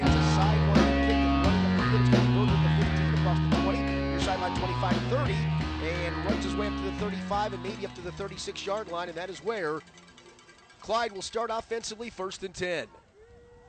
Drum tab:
RD |x-x-x-x-x-x-x-x-|x-x-x-x-x-x-x-x-|x-x-x-x-x-x-x-x-|x-x-x-x-x-x-----|
SD |----o-------o-o-|----o-------o---|----o-------oo--|----o--------oo-|
T1 |----------------|----------------|----------------|------------o---|
FT |----------------|----------------|----------------|---------------o|
BD |o-------o-o---o-|o-------o-o---o-|o-------o-o---o-|o-------o-o-----|